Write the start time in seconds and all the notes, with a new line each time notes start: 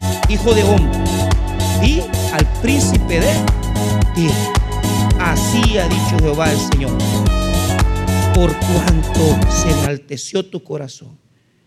Already playing: F#3 C#4 E4 F#4 A4 E5 A5
0.12 closed hi-hat
0.24 F#1, kick, clap, closed hi-hat
0.39 closed hi-hat
0.50 F#2 F#3 C#4 E4 A4, open hi-hat
0.66 F#2, closed hi-hat
0.76 F#1 F#3 C#4 E4 A4, kick, closed hi-hat
0.93 closed hi-hat
1.05 F#2, open hi-hat
1.20 F#2, closed hi-hat
1.32 F#1, kick, clap, closed hi-hat
1.47 closed hi-hat
1.59 F#2, open hi-hat
1.74 F#2, closed hi-hat
1.85 F#1, kick, closed hi-hat
2.01 closed hi-hat
2.13 F#2, open hi-hat
2.28 muted picked electric bass stroke, closed hi-hat
2.39 F#1, kick, clap, closed hi-hat
2.55 closed hi-hat
2.66 F#2 F#3 C#4 E4 A4, open hi-hat
2.82 F#2, closed hi-hat
2.93 G#1 F#3 B3 D#4 G#4 F#5 B5, kick, closed hi-hat
3.09 closed hi-hat
3.21 G#2, open hi-hat
3.35 G#2, closed hi-hat
3.48 G#1, kick, clap, closed hi-hat
3.63 closed hi-hat
3.75 G#2, open hi-hat
3.90 G#2, closed hi-hat
4.02 G#1, kick, closed hi-hat
4.16 closed hi-hat
4.28 G#2, open hi-hat
4.44 closed hi-hat
4.56 G#1, kick, clap, closed hi-hat
4.72 closed hi-hat
4.83 G#2 F#3 B3 D#4 G#4, open hi-hat
4.98 G#2, closed hi-hat
5.10 G#1 F#3 B3 D#4 G#4, kick, closed hi-hat
5.26 closed hi-hat
5.37 G#2, open hi-hat
5.52 G#2, closed hi-hat
5.64 G#1, kick, clap, closed hi-hat
5.79 closed hi-hat
5.91 G#2, cross-stick, open hi-hat
6.06 G#2, closed hi-hat
6.19 G#1, kick, closed hi-hat
6.33 closed hi-hat
6.45 G#2 F#3 B3 D#4 G#4, open hi-hat
6.60 muted picked electric bass stroke, closed hi-hat
6.72 G#1, kick, clap, closed hi-hat
6.87 F#3 B3 D#4 C#5, closed hi-hat
6.99 G#2, open hi-hat
7.14 G#2, closed hi-hat
7.26 F#1 F#3 C#4 E4 F#4 A4 D#5 A5, kick, closed hi-hat
7.42 closed hi-hat
7.53 F#2, open hi-hat
7.68 F#2 C#5, closed hi-hat
7.79 F#1 A4, kick, clap, closed hi-hat
7.96 closed hi-hat
8.06 F#2 A4, open hi-hat
8.22 F#2, closed hi-hat
8.34 F#1, kick, closed hi-hat
8.49 closed hi-hat
8.61 F#2, open hi-hat
8.76 closed hi-hat, low conga
8.88 F#1, kick, clap, closed hi-hat
9.03 closed hi-hat
9.14 F#2 F#3 C#4 E4 A4, open hi-hat, high conga
9.30 F#2, closed hi-hat, high conga
9.41 F#1 F#3 C#4 E4 A4 D#5, kick, closed hi-hat
9.57 closed hi-hat, low conga
9.69 F#2, open hi-hat
9.84 F#2 C#5, closed hi-hat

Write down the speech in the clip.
hijo de hombre, di al príncipe de Tiro. Así ha dicho Jehová el Señor, por cuanto se enalteció tu corazón